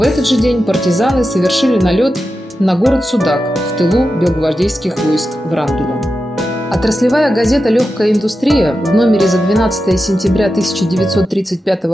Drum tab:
CC |x---------------|----------------|----------------|----------------|
HH |x-x-x-x-x-x-x-x-|x-x-x-x-x-x-x-x-|x-x-x-x-x-x-x-x-|x-x-x-x-x-x-x-x-|
SD |----o-------o---|----o-------o---|----o-------o---|----o-------o---|
T1 |----------------|----------------|----------------|-------------o--|
T2 |----------------|----------------|----------------|--------------o-|
FT |----------------|----------------|----------------|---------------o|
BD |o-o---o---o-----|o-----o-o-o-----|o-o---o---o-----|o-----o-o-o-----|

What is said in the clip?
этот же день партизаны совершили налет на город Судак в тылу белгвардейских войск Врангеля. Отраслевая газета «Легкая индустрия» в номере за 12 сентября 1935